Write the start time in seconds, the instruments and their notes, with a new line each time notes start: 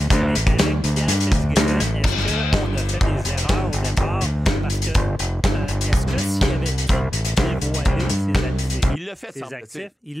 0.10 fingered electric bass D2, kick, closed hi-hat
0.35 fingered electric bass A1, closed hi-hat
0.47 kick, closed hi-hat
0.58 fingered electric bass D2, snare, closed hi-hat
0.84 fingered electric bass D2, closed hi-hat
0.96 closed hi-hat
1.08 fingered electric bass G2, closed hi-hat
1.20 closed hi-hat
1.32 fingered electric bass D2, kick, closed hi-hat
1.56 fingered electric bass D2, snare, closed hi-hat
1.68 closed hi-hat
1.80 fingered electric bass A1, snare, closed hi-hat
2.04 fingered electric bass G1, kick, crash
2.17 snare
2.28 fingered electric bass D2, closed hi-hat
2.53 fingered electric bass G1, kick, snare, closed hi-hat
2.77 closed hi-hat
2.89 closed hi-hat
3.01 fingered electric bass G1, kick, closed hi-hat
3.25 fingered electric bass F1, closed hi-hat
3.37 closed hi-hat
3.49 fingered electric bass G1, kick, snare, closed hi-hat
3.73 fingered electric bass G1, closed hi-hat
3.84 closed hi-hat
3.96 fingered electric bass G1, kick, closed hi-hat
4.21 fingered electric bass D2, closed hi-hat
4.46 fingered electric bass G1, kick, snare, closed hi-hat
4.70 closed hi-hat
4.82 closed hi-hat
4.94 fingered electric bass G1, kick, closed hi-hat
5.19 fingered electric bass F1, closed hi-hat
5.44 fingered electric bass G1, kick, snare, closed hi-hat
5.68 fingered electric bass G1, closed hi-hat
5.81 closed hi-hat
5.93 fingered electric bass C2, kick, closed hi-hat
6.07 snare
6.17 fingered electric bass G2, closed hi-hat
6.41 fingered electric bass C2, kick, snare, closed hi-hat
6.66 closed hi-hat
6.78 closed hi-hat
6.89 fingered electric bass C2, kick, closed hi-hat
7.12 fingered electric bass A1, closed hi-hat
7.25 closed hi-hat
7.36 fingered electric bass C2, kick, snare, closed hi-hat
7.61 fingered electric bass C2, closed hi-hat
7.74 closed hi-hat
7.85 fingered electric bass C2, kick, closed hi-hat
7.99 snare
8.09 fingered electric bass G2, closed hi-hat
8.35 fingered electric bass C2, kick, snare, closed hi-hat
8.58 closed hi-hat
8.70 closed hi-hat
8.82 fingered electric bass C2, kick, closed hi-hat